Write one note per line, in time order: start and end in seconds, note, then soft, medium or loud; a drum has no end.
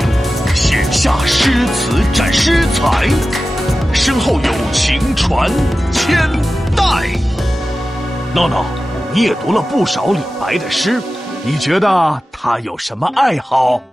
0.00 0.34 B1 loud
0.00 1.64 D3 medium
0.00 1.89 D3 medium
0.00 1.64 F#3 medium
0.00 0.33 B3 loud
0.00 1.89 B3 medium
0.00 1.64 B3 medium
0.00 0.33 D4 medium
0.00 0.33 F#4 medium
0.00 0.33 C#5 medium
0.00 3.78 C#5 medium
0.00 1.65 C#5 loud
0.00 0.33 F#5 loud
0.00 kick loud
0.00 closed hi-hat medium
0.00 ride medium
0.00 shaker medium
0.13 shaker soft
0.24 open hi-hat loud
0.24 ride medium
0.36 0.69 B1 loud
0.36 0.69 B3 medium
0.36 0.69 D4 medium
0.36 0.69 F#4 medium
0.36 0.69 C#5 medium
0.36 0.69 E5 medium
0.36 closed hi-hat medium
0.36 shaker medium
0.48 kick loud
0.48 clap loud
0.48 closed hi-hat medium
0.48 ride medium
0.48 shaker medium
0.60 closed hi-hat soft
0.60 shaker soft
0.72 1.05 B1 loud
0.72 0.97 B3 medium
0.72 0.97 D4 medium
0.72 0.97 F#4 medium
0.72 0.97 C#5 medium
0.72 0.97 F#5 loud
0.72 open hi-hat loud
0.72 ride medium
0.84 closed hi-hat medium
0.84 shaker medium
0.96 kick loud
0.96 closed hi-hat medium
0.96 ride medium
0.96 shaker medium
1.07 1.41 B1 loud
1.07 1.23 B3 medium
1.07 1.23 D4 medium
1.07 1.23 F#4 medium
1.07 1.23 C#5 medium
1.07 1.23 F#5 medium
1.07 clap soft
1.07 closed hi-hat soft
1.07 shaker soft
1.20 open hi-hat loud
1.20 ride medium
1.31 cross-stick medium
1.31 closed hi-hat medium
1.31 shaker medium
1.43 1.89 B1 loud
1.43 1.88 B3 medium
1.43 1.88 D4 medium
1.43 1.88 F#4 medium
1.43 1.88 C#5 medium
1.43 1.88 F#5 medium
1.43 kick loud
1.43 clap loud
1.43 closed hi-hat medium
1.43 ride medium
1.43 shaker medium
1.55 cross-stick medium
1.55 shaker soft
1.66 1.88 D3 medium
1.66 1.88 F#3 medium
1.66 1.88 B3 medium
1.66 1.88 C#4 loud
1.66 open hi-hat loud
1.66 ride medium
1.79 closed hi-hat medium
1.79 shaker medium
1.90 2.24 F#1 loud
1.90 3.07 C#3 medium
1.90 3.07 F#3 medium
1.90 3.79 F#3 medium
1.90 3.79 A#3 medium
1.90 2.24 A#3 loud
1.90 3.08 A#3 medium
1.90 2.24 C#4 medium
1.90 3.08 C#4 loud
1.90 2.24 F#4 loud
1.90 2.24 C#5 medium
1.90 2.24 F#5 loud
1.90 kick loud
1.90 closed hi-hat medium
1.90 ride medium
1.90 shaker medium
2.03 clap soft
2.03 closed hi-hat soft
2.03 shaker soft
2.15 open hi-hat loud
2.15 ride medium
2.27 2.60 F#1 medium
2.27 2.59 A#3 medium
2.27 2.59 C#4 medium
2.27 2.60 F#4 medium
2.27 2.60 C#5 medium
2.27 2.60 E5 medium
2.27 closed hi-hat medium
2.27 shaker medium
2.39 kick loud
2.39 clap loud
2.39 closed hi-hat medium
2.39 ride medium
2.39 shaker medium
2.50 closed hi-hat soft
2.50 shaker soft
2.62 2.96 F#1 loud
2.62 2.88 A#3 medium
2.62 2.88 C#4 medium
2.62 2.88 F#4 medium
2.62 2.88 C#5 medium
2.62 2.88 F#5 loud
2.62 open hi-hat loud
2.62 ride medium
2.74 closed hi-hat medium
2.74 shaker medium
2.86 kick loud
2.86 closed hi-hat medium
2.86 ride medium
2.86 shaker medium
2.98 3.31 F#1 loud
2.98 3.14 A#3 medium
2.98 3.14 C#4 medium
2.98 3.14 F#4 medium
2.98 3.14 C#5 medium
2.98 3.14 F#5 medium
2.98 closed hi-hat soft
2.98 shaker soft
3.09 3.54 C#3 medium
3.09 3.55 F#3 medium
3.09 3.55 A#3 medium
3.09 3.55 F#4 loud
3.09 open hi-hat loud
3.09 ride medium
3.22 cross-stick medium
3.22 closed hi-hat medium
3.22 shaker medium
3.34 3.79 F#1 loud
3.34 3.79 A#3 medium
3.34 3.79 C#4 medium
3.34 3.79 F#4 medium
3.34 3.79 C#5 medium
3.34 3.79 F#5 medium
3.34 clap loud
3.34 closed hi-hat medium
3.34 ride medium
3.34 shaker medium
3.46 closed hi-hat soft
3.46 shaker soft
3.57 3.78 C#3 loud
3.57 3.78 F#3 medium
3.57 3.79 A#3 medium
3.57 3.79 F#4 loud
3.57 cross-stick medium
3.57 open hi-hat loud
3.57 ride medium
3.70 closed hi-hat medium
3.70 shaker medium
3.80 4.15 B1 medium
3.80 5.45 D3 medium
3.80 5.70 D3 medium
3.80 5.45 F#3 medium
3.80 4.14 B3 loud
3.80 5.70 B3 medium
3.80 5.45 B3 medium
3.80 4.14 D4 medium
3.80 4.14 F#4 medium
3.80 4.14 C#5 medium
3.80 5.70 C#5 medium
3.80 5.46 C#5 medium
3.80 4.14 F#5 loud
3.80 kick loud
4.05 open hi-hat loud
4.17 4.50 B1 medium
4.17 4.50 B3 medium
4.17 4.50 D4 medium
4.17 4.50 F#4 medium
4.17 4.50 C#5 medium
4.17 4.50 E5 medium
4.29 kick loud
4.53 4.86 B1 medium
4.53 4.78 B3 medium
4.53 4.78 D4 medium
4.53 4.78 F#4 medium
4.53 4.78 C#5 medium
4.53 4.78 F#5 medium
4.53 open hi-hat loud
4.77 kick loud
4.89 5.22 B1 medium
4.89 5.04 B3 medium
4.89 5.04 D4 medium
4.89 5.04 F#4 medium
4.89 5.04 C#5 medium
4.89 5.04 F#5 medium
5.00 open hi-hat loud
5.24 5.69 B1 loud
5.24 5.69 B3 medium
5.24 5.69 D4 medium
5.24 5.69 F#4 medium
5.24 5.69 C#5 medium
5.24 5.69 F#5 medium
5.24 kick loud
5.47 5.69 D3 medium
5.47 5.69 F#3 medium
5.47 5.69 B3 medium
5.47 5.69 C#4 medium
5.47 open hi-hat loud
5.71 6.05 E2 medium
5.71 7.35 E3 medium
5.71 7.37 E3 medium
5.71 7.36 G3 medium
5.71 6.05 B3 loud
5.71 7.36 B3 medium
5.71 7.37 E4 medium
5.71 6.05 E4 medium
5.71 7.36 E4 medium
5.71 7.37 G4 medium
5.71 6.05 G4 medium
5.71 7.37 B4 medium
5.71 6.05 E5 medium
5.71 6.05 G5 loud
5.71 kick loud
5.96 open hi-hat loud
6.08 6.41 E2 loud
6.08 6.40 B3 medium
6.08 6.40 E4 medium
6.08 6.40 G4 medium
6.08 6.40 E5 medium
6.08 6.40 F#5 medium
6.20 kick loud
6.43 6.77 E2 medium
6.43 6.69 B3 medium
6.43 6.69 E4 medium
6.43 6.69 G4 medium
6.43 6.69 E5 medium
6.43 6.69 G5 medium
6.43 open hi-hat loud
6.67 kick loud
6.79 7.12 E2 medium
6.79 6.95 B3 medium
6.79 6.95 E4 medium
6.79 6.95 G4 medium
6.79 6.95 E5 medium
6.79 6.95 G5 medium
6.91 open hi-hat loud
7.15 7.38 E2 medium
7.15 7.37 B3 medium
7.15 7.39 E4 medium
7.15 7.39 G4 medium
7.15 7.39 E5 medium
7.15 7.39 G5 medium
7.15 kick loud
7.37 9.01 B1 medium
7.37 11.64 B2 medium
7.37 11.62 D3 medium
7.37 11.64 D3 medium
7.37 11.63 F#3 medium
7.37 11.64 B3 medium
7.37 11.64 D4 medium
7.37 11.64 F#4 medium
7.37 11.64 C#5 medium
7.37 11.66 C#5 medium
7.37 11.64 F#5 medium
7.37 kick loud
7.37 crash medium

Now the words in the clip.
写下诗词展诗才，身后有情传千代。闹闹，你也读了不少李白的诗，你觉得他有什么爱好？